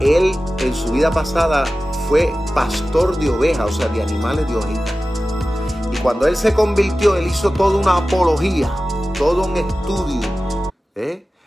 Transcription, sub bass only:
X:1
M:4/4
L:1/16
Q:1/4=112
K:F#dor
V:1 name="Sub bass" clef=bass
F,,,4 F,,,12 | G,,,4 G,,,6- G,,, D,,4- D,, | A,,,12- A,,, z E,,,2 | C,,4 C,,12 |
F,,,4 F,,,12 |]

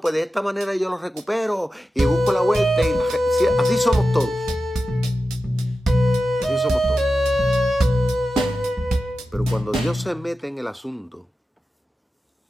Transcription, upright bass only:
X:1
M:7/8
L:1/16
Q:1/4=108
K:Blyd
V:1 name="Upright bass" clef=bass
z12 z2 | B,,,2 z2 A,,,2 z D,,4 B,,,2 z | B,,,2 z2 D,,2 z B,,,4 B,,,2 z | B,,,2 z2 E,,,2 z C,,4 B,,,2 z |
B,,,2 z2 G,,,2 z D,,4 B,,,2 z | B,,,2 z12 |]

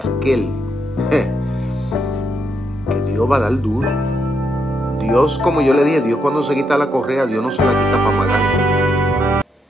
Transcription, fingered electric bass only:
X:1
M:6/8
L:1/8
Q:3/8=64
K:G
V:1 name="Fingered electric bass" clef=bass
G,,,3 B,,,3 | G,,,3 G,,,3 | C,,6 | z6 |
G,,,3 F,,,2 _E,,, |]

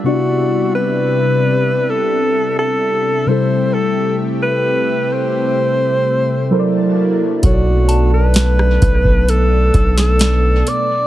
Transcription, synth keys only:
X:1
M:4/4
L:1/8
Q:1/4=65
K:Ador
V:1 name="Synth keys"
[C,B,DEd]6- [C,B,DEd] [C,G,EA]- | [C,G,EA]6 [F,EA^Acd]2 | [B,,F,A^cd]8 |]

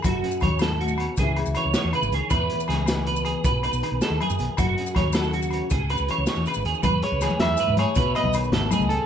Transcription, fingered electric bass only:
X:1
M:12/8
L:1/16
Q:3/8=106
K:E
V:1 name="Fingered electric bass" clef=bass
F,,,2 z2 D,,8 C,,3 C,, z C,, z E,, z G,,, C,, z | E,,2 z2 C,,8 B,,,3 B,,, z B,,, z D,, z F,, B,,, z | F,,,2 z2 D,,8 C,,3 C,, z C,, z E,, z G,,, D,, z | E,,2 z C,,2 z E,,2 z G,,2 z B,,,2 z B,,,3 G,,,2 z C,,2 z |]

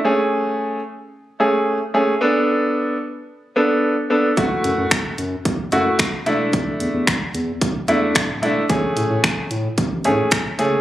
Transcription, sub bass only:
X:1
M:4/4
L:1/16
Q:1/4=111
K:A
V:1 name="Sub bass" clef=bass
z16 | z16 | F,,,2 F,, F,, F,,,2 F,,2 F,,,2 F,,2 B,,,2 E,,,2- | E,,,2 E,, E,, E,,,2 E,,2 E,,,2 E,,2 D,,,2 E,,,2 |
A,,,2 A,, A,, A,,,2 A,,2 A,,,2 A,,2 E,,,2 F,,,2 |]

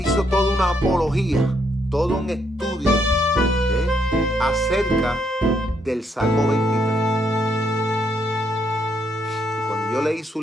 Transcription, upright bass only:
X:1
M:4/4
L:1/8
Q:1/4=117
K:Am
V:1 name="Upright bass" clef=bass
B,,,3 F,,, C,, C,,3 | D,,3 A,,, E,, B,,,3 | A,,,3 E,,, z A,,, E,, z | A,,, z6 z |
z8 |]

